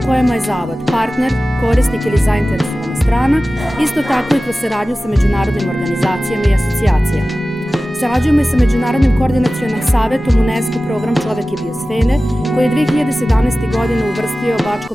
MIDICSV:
0, 0, Header, 1, 6, 480
1, 0, Start_track
1, 0, Key_signature, 5, "minor"
1, 0, Tempo, 857143
1, 7, Time_signature, 4, 2, 24, 8
1, 8332, End_track
2, 0, Start_track
2, 0, Title_t, "Ambient pad"
2, 0, Program_c, 0, 92
2, 0, Note_on_c, 0, 57, 85
2, 0, Note_on_c, 0, 78, 72
2, 0, Note_on_c, 0, 83, 74
2, 0, Note_on_c, 0, 86, 84
2, 1666, Note_off_c, 0, 78, 0
2, 1668, Note_off_c, 0, 57, 0
2, 1668, Note_off_c, 0, 83, 0
2, 1668, Note_off_c, 0, 86, 0
2, 1687, Note_on_c, 0, 77, 79
2, 1687, Note_on_c, 0, 82, 75
2, 1689, Note_on_c, 0, 68, 81
2, 2638, Note_off_c, 0, 82, 0
2, 2646, Note_on_c, 0, 80, 74
2, 3826, Note_off_c, 0, 77, 0
2, 3835, Note_off_c, 0, 80, 0
2, 3846, Note_on_c, 0, 78, 70
2, 3847, Note_on_c, 0, 83, 74
2, 3847, Note_on_c, 0, 87, 86
2, 5748, Note_off_c, 0, 87, 0
2, 5765, Note_on_c, 0, 85, 92
2, 7425, Note_off_c, 0, 68, 0
2, 7429, Note_off_c, 0, 85, 0
2, 7446, Note_on_c, 0, 57, 83
2, 7447, Note_on_c, 0, 86, 95
2, 8332, Note_off_c, 0, 57, 0
2, 8332, Note_off_c, 0, 78, 0
2, 8332, Note_off_c, 0, 83, 0
2, 8332, Note_off_c, 0, 86, 0
2, 8332, End_track
3, 0, Start_track
3, 0, Title_t, "Muted trumpet"
3, 0, Program_c, 1, 59
3, 14, Note_on_c, 1, 68, 90
3, 358, Note_off_c, 1, 68, 0
3, 495, Note_on_c, 1, 69, 97
3, 974, Note_on_c, 1, 71, 94
3, 983, Note_off_c, 1, 69, 0
3, 1455, Note_on_c, 1, 68, 88
3, 1463, Note_off_c, 1, 71, 0
3, 1694, Note_on_c, 1, 70, 105
3, 1702, Note_off_c, 1, 68, 0
3, 2415, Note_on_c, 1, 73, 107
3, 2423, Note_off_c, 1, 70, 0
3, 2758, Note_off_c, 1, 73, 0
3, 2896, Note_on_c, 1, 73, 99
3, 3115, Note_off_c, 1, 73, 0
3, 3135, Note_on_c, 1, 72, 104
3, 3856, Note_on_c, 1, 71, 97
3, 3865, Note_off_c, 1, 72, 0
3, 4330, Note_off_c, 1, 71, 0
3, 4334, Note_on_c, 1, 75, 107
3, 4816, Note_on_c, 1, 73, 98
3, 4824, Note_off_c, 1, 75, 0
3, 5159, Note_off_c, 1, 73, 0
3, 5295, Note_on_c, 1, 71, 90
3, 5502, Note_on_c, 1, 67, 60
3, 5510, Note_off_c, 1, 71, 0
3, 5536, Note_on_c, 1, 68, 89
3, 5545, Note_off_c, 1, 67, 0
3, 6492, Note_off_c, 1, 68, 0
3, 6978, Note_on_c, 1, 66, 91
3, 7430, Note_off_c, 1, 66, 0
3, 7457, Note_on_c, 1, 66, 87
3, 7697, Note_on_c, 1, 68, 105
3, 7705, Note_off_c, 1, 66, 0
3, 8176, Note_on_c, 1, 69, 97
3, 8184, Note_off_c, 1, 68, 0
3, 8332, Note_off_c, 1, 69, 0
3, 8332, End_track
4, 0, Start_track
4, 0, Title_t, "Tine electric piano"
4, 0, Program_c, 2, 4
4, 0, Control_c, 2, 64, 127
4, 0, Note_on_c, 2, 50, 70
4, 0, Note_on_c, 2, 57, 67
4, 0, Note_on_c, 2, 59, 64
4, 0, Note_on_c, 2, 61, 64
4, 0, Note_on_c, 2, 66, 74
4, 535, Note_off_c, 2, 50, 0
4, 540, Note_off_c, 2, 57, 0
4, 546, Note_off_c, 2, 59, 0
4, 550, Note_off_c, 2, 61, 0
4, 555, Note_off_c, 2, 66, 0
4, 950, Note_on_c, 2, 50, 67
4, 959, Note_on_c, 2, 57, 57
4, 969, Note_on_c, 2, 59, 60
4, 979, Note_on_c, 2, 61, 61
4, 989, Note_on_c, 2, 64, 75
4, 1134, Note_off_c, 2, 50, 0
4, 1138, Note_off_c, 2, 57, 0
4, 1143, Note_off_c, 2, 59, 0
4, 1148, Note_off_c, 2, 61, 0
4, 1153, Note_off_c, 2, 64, 0
4, 1191, Note_on_c, 2, 50, 70
4, 1200, Note_on_c, 2, 57, 64
4, 1210, Note_on_c, 2, 59, 60
4, 1220, Note_on_c, 2, 61, 66
4, 1228, Note_on_c, 2, 64, 77
4, 1669, Note_on_c, 2, 49, 69
4, 1675, Note_off_c, 2, 50, 0
4, 1679, Note_off_c, 2, 57, 0
4, 1681, Note_on_c, 2, 56, 65
4, 1684, Note_off_c, 2, 59, 0
4, 1689, Note_off_c, 2, 61, 0
4, 1690, Note_on_c, 2, 58, 63
4, 1693, Note_off_c, 2, 64, 0
4, 1694, Control_c, 2, 64, 0
4, 1700, Note_on_c, 2, 60, 66
4, 1709, Note_on_c, 2, 65, 79
4, 1793, Control_c, 2, 64, 127
4, 2456, Note_off_c, 2, 49, 0
4, 2462, Note_off_c, 2, 56, 0
4, 2466, Note_off_c, 2, 58, 0
4, 2472, Note_off_c, 2, 60, 0
4, 2476, Note_off_c, 2, 65, 0
4, 2866, Note_on_c, 2, 49, 63
4, 2876, Note_on_c, 2, 56, 61
4, 2885, Note_on_c, 2, 58, 59
4, 2896, Note_on_c, 2, 60, 60
4, 2906, Note_on_c, 2, 65, 72
4, 3052, Note_off_c, 2, 49, 0
4, 3057, Note_off_c, 2, 56, 0
4, 3061, Note_off_c, 2, 58, 0
4, 3067, Note_off_c, 2, 60, 0
4, 3072, Note_off_c, 2, 65, 0
4, 3109, Note_on_c, 2, 49, 73
4, 3117, Note_on_c, 2, 56, 61
4, 3127, Note_on_c, 2, 58, 66
4, 3137, Note_on_c, 2, 60, 63
4, 3146, Note_on_c, 2, 65, 74
4, 3593, Note_off_c, 2, 49, 0
4, 3597, Note_off_c, 2, 56, 0
4, 3602, Note_off_c, 2, 58, 0
4, 3608, Note_off_c, 2, 60, 0
4, 3612, Note_off_c, 2, 65, 0
4, 3826, Note_on_c, 2, 51, 73
4, 3837, Note_on_c, 2, 56, 64
4, 3846, Note_on_c, 2, 54, 66
4, 3856, Control_c, 2, 64, 0
4, 3856, Note_on_c, 2, 59, 70
4, 3865, Note_on_c, 2, 66, 80
4, 3946, Control_c, 2, 64, 127
4, 4487, Note_off_c, 2, 51, 0
4, 4493, Note_off_c, 2, 56, 0
4, 4497, Note_off_c, 2, 54, 0
4, 4502, Note_off_c, 2, 59, 0
4, 4506, Note_off_c, 2, 66, 0
4, 4788, Note_on_c, 2, 51, 65
4, 4797, Note_on_c, 2, 56, 58
4, 4807, Note_on_c, 2, 58, 58
4, 4816, Note_on_c, 2, 59, 58
4, 4825, Note_on_c, 2, 66, 70
4, 4973, Note_off_c, 2, 51, 0
4, 4977, Note_off_c, 2, 56, 0
4, 4982, Note_off_c, 2, 58, 0
4, 4987, Note_off_c, 2, 59, 0
4, 4991, Note_off_c, 2, 66, 0
4, 5026, Note_on_c, 2, 51, 69
4, 5038, Note_on_c, 2, 56, 61
4, 5047, Note_on_c, 2, 54, 63
4, 5057, Note_on_c, 2, 59, 62
4, 5066, Note_on_c, 2, 61, 76
4, 5512, Note_off_c, 2, 51, 0
4, 5518, Note_off_c, 2, 56, 0
4, 5523, Note_off_c, 2, 54, 0
4, 5528, Note_off_c, 2, 59, 0
4, 5532, Note_off_c, 2, 61, 0
4, 5749, Note_on_c, 2, 51, 73
4, 5759, Note_on_c, 2, 56, 68
4, 5769, Note_on_c, 2, 58, 69
4, 5778, Note_on_c, 2, 59, 69
4, 5788, Note_on_c, 2, 66, 81
4, 6409, Note_off_c, 2, 51, 0
4, 6414, Note_off_c, 2, 56, 0
4, 6419, Note_off_c, 2, 58, 0
4, 6423, Note_off_c, 2, 59, 0
4, 6428, Note_off_c, 2, 66, 0
4, 6708, Note_on_c, 2, 51, 78
4, 6718, Note_on_c, 2, 56, 69
4, 6728, Note_on_c, 2, 58, 73
4, 6737, Note_on_c, 2, 59, 75
4, 6747, Note_on_c, 2, 66, 82
4, 6893, Note_off_c, 2, 51, 0
4, 6898, Note_off_c, 2, 56, 0
4, 6903, Note_off_c, 2, 58, 0
4, 6907, Note_off_c, 2, 59, 0
4, 6912, Note_off_c, 2, 66, 0
4, 6948, Note_on_c, 2, 51, 68
4, 6957, Note_on_c, 2, 56, 60
4, 6968, Note_on_c, 2, 58, 64
4, 6977, Note_on_c, 2, 59, 61
4, 6987, Note_on_c, 2, 66, 79
4, 7426, Note_on_c, 2, 50, 75
4, 7433, Note_off_c, 2, 51, 0
4, 7435, Note_on_c, 2, 57, 67
4, 7438, Note_off_c, 2, 56, 0
4, 7438, Note_off_c, 2, 59, 0
4, 7443, Note_off_c, 2, 58, 0
4, 7445, Note_on_c, 2, 59, 66
4, 7452, Note_off_c, 2, 66, 0
4, 7455, Control_c, 2, 64, 0
4, 7455, Note_on_c, 2, 61, 61
4, 7465, Note_on_c, 2, 65, 63
4, 7500, Note_off_c, 2, 65, 0
4, 7502, Note_on_c, 2, 66, 82
4, 7564, Control_c, 2, 64, 127
4, 8214, Note_off_c, 2, 50, 0
4, 8219, Note_off_c, 2, 57, 0
4, 8224, Note_off_c, 2, 59, 0
4, 8229, Note_off_c, 2, 61, 0
4, 8253, Note_off_c, 2, 66, 0
4, 8332, End_track
5, 0, Start_track
5, 0, Title_t, "Fingered electric bass"
5, 0, Program_c, 3, 33
5, 0, Note_on_c, 3, 35, 80
5, 164, Note_off_c, 3, 35, 0
5, 729, Note_on_c, 3, 35, 88
5, 927, Note_off_c, 3, 35, 0
5, 1212, Note_on_c, 3, 32, 84
5, 1409, Note_off_c, 3, 32, 0
5, 1688, Note_on_c, 3, 34, 85
5, 2085, Note_off_c, 3, 34, 0
5, 2890, Note_on_c, 3, 36, 86
5, 3088, Note_off_c, 3, 36, 0
5, 3615, Note_on_c, 3, 33, 82
5, 3811, Note_off_c, 3, 33, 0
5, 3845, Note_on_c, 3, 32, 108
5, 4045, Note_off_c, 3, 32, 0
5, 4568, Note_on_c, 3, 28, 81
5, 4766, Note_off_c, 3, 28, 0
5, 5052, Note_on_c, 3, 30, 82
5, 5248, Note_off_c, 3, 30, 0
5, 6730, Note_on_c, 3, 32, 88
5, 6927, Note_off_c, 3, 32, 0
5, 7448, Note_on_c, 3, 35, 80
5, 7845, Note_off_c, 3, 35, 0
5, 8332, End_track
6, 0, Start_track
6, 0, Title_t, "Drums"
6, 7, Note_on_c, 9, 82, 74
6, 63, Note_off_c, 9, 82, 0
6, 149, Note_on_c, 9, 82, 45
6, 205, Note_off_c, 9, 82, 0
6, 246, Note_on_c, 9, 42, 60
6, 246, Note_on_c, 9, 82, 45
6, 302, Note_off_c, 9, 42, 0
6, 302, Note_off_c, 9, 82, 0
6, 485, Note_on_c, 9, 82, 65
6, 493, Note_on_c, 9, 38, 107
6, 541, Note_off_c, 9, 82, 0
6, 549, Note_off_c, 9, 38, 0
6, 630, Note_on_c, 9, 82, 38
6, 686, Note_off_c, 9, 82, 0
6, 722, Note_on_c, 9, 42, 60
6, 722, Note_on_c, 9, 82, 44
6, 778, Note_off_c, 9, 42, 0
6, 778, Note_off_c, 9, 82, 0
6, 968, Note_on_c, 9, 82, 58
6, 970, Note_on_c, 9, 36, 78
6, 1024, Note_off_c, 9, 82, 0
6, 1026, Note_off_c, 9, 36, 0
6, 1124, Note_on_c, 9, 82, 44
6, 1180, Note_off_c, 9, 82, 0
6, 1212, Note_on_c, 9, 36, 93
6, 1214, Note_on_c, 9, 42, 67
6, 1214, Note_on_c, 9, 82, 50
6, 1268, Note_off_c, 9, 36, 0
6, 1270, Note_off_c, 9, 42, 0
6, 1270, Note_off_c, 9, 82, 0
6, 1447, Note_on_c, 9, 82, 56
6, 1457, Note_on_c, 9, 38, 103
6, 1503, Note_off_c, 9, 82, 0
6, 1513, Note_off_c, 9, 38, 0
6, 1581, Note_on_c, 9, 82, 43
6, 1637, Note_off_c, 9, 82, 0
6, 1685, Note_on_c, 9, 42, 73
6, 1685, Note_on_c, 9, 82, 53
6, 1687, Note_on_c, 9, 36, 97
6, 1741, Note_off_c, 9, 42, 0
6, 1741, Note_off_c, 9, 82, 0
6, 1743, Note_off_c, 9, 36, 0
6, 1926, Note_on_c, 9, 82, 75
6, 1982, Note_off_c, 9, 82, 0
6, 2068, Note_on_c, 9, 82, 43
6, 2124, Note_off_c, 9, 82, 0
6, 2166, Note_on_c, 9, 42, 63
6, 2166, Note_on_c, 9, 82, 45
6, 2222, Note_off_c, 9, 42, 0
6, 2222, Note_off_c, 9, 82, 0
6, 2308, Note_on_c, 9, 82, 53
6, 2364, Note_off_c, 9, 82, 0
6, 2406, Note_on_c, 9, 82, 66
6, 2413, Note_on_c, 9, 38, 111
6, 2462, Note_off_c, 9, 82, 0
6, 2469, Note_off_c, 9, 38, 0
6, 2550, Note_on_c, 9, 82, 36
6, 2606, Note_off_c, 9, 82, 0
6, 2642, Note_on_c, 9, 42, 58
6, 2642, Note_on_c, 9, 82, 41
6, 2698, Note_off_c, 9, 42, 0
6, 2698, Note_off_c, 9, 82, 0
6, 2887, Note_on_c, 9, 82, 59
6, 2890, Note_on_c, 9, 36, 82
6, 2943, Note_off_c, 9, 82, 0
6, 2946, Note_off_c, 9, 36, 0
6, 3043, Note_on_c, 9, 82, 48
6, 3099, Note_off_c, 9, 82, 0
6, 3133, Note_on_c, 9, 42, 64
6, 3133, Note_on_c, 9, 82, 47
6, 3189, Note_off_c, 9, 42, 0
6, 3189, Note_off_c, 9, 82, 0
6, 3278, Note_on_c, 9, 82, 45
6, 3334, Note_off_c, 9, 82, 0
6, 3367, Note_on_c, 9, 82, 58
6, 3377, Note_on_c, 9, 38, 96
6, 3423, Note_off_c, 9, 82, 0
6, 3433, Note_off_c, 9, 38, 0
6, 3502, Note_on_c, 9, 82, 42
6, 3558, Note_off_c, 9, 82, 0
6, 3605, Note_on_c, 9, 42, 70
6, 3605, Note_on_c, 9, 82, 49
6, 3614, Note_on_c, 9, 36, 84
6, 3661, Note_off_c, 9, 42, 0
6, 3661, Note_off_c, 9, 82, 0
6, 3670, Note_off_c, 9, 36, 0
6, 3750, Note_on_c, 9, 82, 49
6, 3806, Note_off_c, 9, 82, 0
6, 3845, Note_on_c, 9, 36, 118
6, 3845, Note_on_c, 9, 82, 73
6, 3901, Note_off_c, 9, 36, 0
6, 3901, Note_off_c, 9, 82, 0
6, 3989, Note_on_c, 9, 82, 44
6, 4045, Note_off_c, 9, 82, 0
6, 4085, Note_on_c, 9, 42, 63
6, 4085, Note_on_c, 9, 82, 45
6, 4141, Note_off_c, 9, 42, 0
6, 4141, Note_off_c, 9, 82, 0
6, 4325, Note_on_c, 9, 82, 69
6, 4333, Note_on_c, 9, 38, 108
6, 4381, Note_off_c, 9, 82, 0
6, 4389, Note_off_c, 9, 38, 0
6, 4469, Note_on_c, 9, 82, 37
6, 4525, Note_off_c, 9, 82, 0
6, 4561, Note_on_c, 9, 42, 59
6, 4561, Note_on_c, 9, 82, 43
6, 4617, Note_off_c, 9, 42, 0
6, 4617, Note_off_c, 9, 82, 0
6, 4807, Note_on_c, 9, 82, 58
6, 4810, Note_on_c, 9, 36, 78
6, 4863, Note_off_c, 9, 82, 0
6, 4866, Note_off_c, 9, 36, 0
6, 4963, Note_on_c, 9, 82, 44
6, 5019, Note_off_c, 9, 82, 0
6, 5051, Note_on_c, 9, 36, 97
6, 5053, Note_on_c, 9, 42, 67
6, 5053, Note_on_c, 9, 82, 49
6, 5107, Note_off_c, 9, 36, 0
6, 5109, Note_off_c, 9, 42, 0
6, 5109, Note_off_c, 9, 82, 0
6, 5287, Note_on_c, 9, 82, 58
6, 5297, Note_on_c, 9, 38, 107
6, 5343, Note_off_c, 9, 82, 0
6, 5353, Note_off_c, 9, 38, 0
6, 5423, Note_on_c, 9, 82, 44
6, 5479, Note_off_c, 9, 82, 0
6, 5527, Note_on_c, 9, 42, 70
6, 5527, Note_on_c, 9, 82, 54
6, 5535, Note_on_c, 9, 36, 91
6, 5583, Note_off_c, 9, 42, 0
6, 5583, Note_off_c, 9, 82, 0
6, 5591, Note_off_c, 9, 36, 0
6, 5765, Note_on_c, 9, 36, 114
6, 5766, Note_on_c, 9, 82, 76
6, 5821, Note_off_c, 9, 36, 0
6, 5822, Note_off_c, 9, 82, 0
6, 5908, Note_on_c, 9, 82, 41
6, 5964, Note_off_c, 9, 82, 0
6, 6005, Note_on_c, 9, 42, 59
6, 6005, Note_on_c, 9, 82, 41
6, 6061, Note_off_c, 9, 42, 0
6, 6061, Note_off_c, 9, 82, 0
6, 6244, Note_on_c, 9, 82, 70
6, 6252, Note_on_c, 9, 38, 119
6, 6300, Note_off_c, 9, 82, 0
6, 6308, Note_off_c, 9, 38, 0
6, 6389, Note_on_c, 9, 82, 39
6, 6445, Note_off_c, 9, 82, 0
6, 6480, Note_on_c, 9, 42, 59
6, 6480, Note_on_c, 9, 82, 43
6, 6536, Note_off_c, 9, 42, 0
6, 6536, Note_off_c, 9, 82, 0
6, 6726, Note_on_c, 9, 82, 59
6, 6729, Note_on_c, 9, 36, 81
6, 6782, Note_off_c, 9, 82, 0
6, 6785, Note_off_c, 9, 36, 0
6, 6882, Note_on_c, 9, 82, 49
6, 6938, Note_off_c, 9, 82, 0
6, 6971, Note_on_c, 9, 42, 68
6, 6971, Note_on_c, 9, 82, 46
6, 7027, Note_off_c, 9, 42, 0
6, 7027, Note_off_c, 9, 82, 0
6, 7206, Note_on_c, 9, 82, 59
6, 7216, Note_on_c, 9, 38, 105
6, 7262, Note_off_c, 9, 82, 0
6, 7272, Note_off_c, 9, 38, 0
6, 7341, Note_on_c, 9, 82, 43
6, 7397, Note_off_c, 9, 82, 0
6, 7445, Note_on_c, 9, 42, 68
6, 7445, Note_on_c, 9, 82, 51
6, 7447, Note_on_c, 9, 36, 106
6, 7501, Note_off_c, 9, 42, 0
6, 7501, Note_off_c, 9, 82, 0
6, 7503, Note_off_c, 9, 36, 0
6, 7686, Note_on_c, 9, 82, 75
6, 7742, Note_off_c, 9, 82, 0
6, 7829, Note_on_c, 9, 82, 42
6, 7885, Note_off_c, 9, 82, 0
6, 7925, Note_on_c, 9, 42, 58
6, 7925, Note_on_c, 9, 82, 45
6, 7981, Note_off_c, 9, 42, 0
6, 7981, Note_off_c, 9, 82, 0
6, 8165, Note_on_c, 9, 82, 70
6, 8172, Note_on_c, 9, 38, 118
6, 8221, Note_off_c, 9, 82, 0
6, 8228, Note_off_c, 9, 38, 0
6, 8309, Note_on_c, 9, 82, 37
6, 8332, Note_off_c, 9, 82, 0
6, 8332, End_track
0, 0, End_of_file